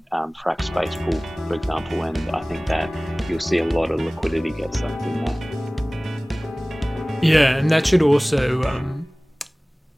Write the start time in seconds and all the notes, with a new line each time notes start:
0.58 E1 E3 G3 D4 F#4 B4, kick, closed hi-hat
0.72 E3 F#3 D4 F#4, closed hi-hat
0.78 G3
0.85 E2 G3 D4 F#4 C#5, open hi-hat
1.00 E2 G3 D4 F#4 C#5, closed hi-hat
1.11 E1, muted clean electric guitar stroke, kick, snare
1.24 G3 D4 F#4 B4, closed hi-hat
1.36 E2 E3 F#3 D4 E4, open hi-hat
1.44 G3
1.50 muted clean electric guitar stroke, closed hi-hat
1.63 E1, muted clean electric guitar stroke, kick, closed hi-hat
1.76 E1 G3 D4 F#4 B4, closed hi-hat
1.89 E2 G3 D4 F#4 B4, open hi-hat
2.03 muted clean electric guitar stroke, closed hi-hat
2.14 E2 G3 D4 F#4 B4, kick, snare
2.28 E3 G3 D4 F#4, muted clean electric guitar stroke, closed hi-hat
2.41 D#1, muted clean electric guitar stroke, open hi-hat
2.55 G3 D4 F#4 C#5, closed hi-hat
2.66 E1 E3 G3 D4 E4 F#4 B4, kick, closed hi-hat
2.80 E3 G3 D4 F#4, closed hi-hat
2.93 E2 G3 D4 F#4 C#5, open hi-hat
3.07 E2 G3 D4 F#4 B4, closed hi-hat
3.19 E1 G3 D4 F#4 C#5, kick, snare
3.34 muted clean electric guitar stroke, closed hi-hat
3.43 E2 E3 G3 D4 F#4, open hi-hat
3.47 muted clean electric guitar stroke
3.58 B4, closed hi-hat
3.62 G3 D4 F#4
3.71 E1, kick, closed hi-hat
3.85 E1, muted clean electric guitar stroke, closed hi-hat
3.97 E2 G3 D4 F#4 B4, open hi-hat
4.11 muted clean electric guitar stroke, closed hi-hat
4.22 E2 E4 C#5, muted clean electric guitar stroke, kick, snare
4.36 D4 B4, muted clean electric guitar stroke, closed hi-hat
4.49 G#1, open hi-hat
4.63 B3 G4, muted clean electric guitar stroke, closed hi-hat
4.72 A1 C#3 G3 A3 B3 C#4 G4, kick, closed hi-hat
4.77 E4 B4
4.88 C#3 A3 B3 G4, closed hi-hat
5.00 A2 G3 C#4 E4 C#5, open hi-hat
5.14 A2 G3 C#4 E4 C#5, closed hi-hat
5.27 A1, muted clean electric guitar stroke, kick, snare
5.41 G3 C#4 E4 B4, closed hi-hat
5.50 A2 C3 A3 B3 G4, muted clean electric guitar stroke, open hi-hat
5.56 C#3
5.66 muted clean electric guitar stroke, closed hi-hat
5.78 A1, muted clean electric guitar stroke, kick, closed hi-hat
5.92 A1 G3 C#4 E4 B4, closed hi-hat
6.04 A2 G3 C#4 E4 B4, open hi-hat
6.18 muted clean electric guitar stroke, closed hi-hat
6.30 A2 G3 C#4 E4 B4, kick, snare
6.42 C#3 A3 B3 G4, muted clean electric guitar stroke, closed hi-hat
6.56 G#1, muted clean electric guitar stroke, open hi-hat
6.71 G3 C#4 E4 C#5, closed hi-hat
6.80 A1 C#3 G3 A3 B3 C#4 E4 G4 B4, kick, closed hi-hat
6.95 C3 A3 B3 G4, closed hi-hat
7.01 C#3
7.08 A2 G3 C#4 E4 C#5, open hi-hat
7.22 A2 G3 C#4 E4 B4, closed hi-hat
7.34 A1 G3 C#4 E4 C#5, kick, snare
7.48 muted clean electric guitar stroke, closed hi-hat
7.59 A2 C#3 A3 B3 G4, muted clean electric guitar stroke, open hi-hat
7.73 G3 C#4 E4 B4, closed hi-hat
7.85 E2, kick, closed hi-hat
8.00 muted clean electric guitar stroke, closed hi-hat
8.11 A2 G3 C#4 E4 B4, open hi-hat
8.26 muted clean electric guitar stroke, closed hi-hat
8.38 A2, muted clean electric guitar stroke, kick, snare
8.51 B3 G4, muted clean electric guitar stroke, closed hi-hat
8.63 E1 E3 G3 D4 F#4 B4, kick, crash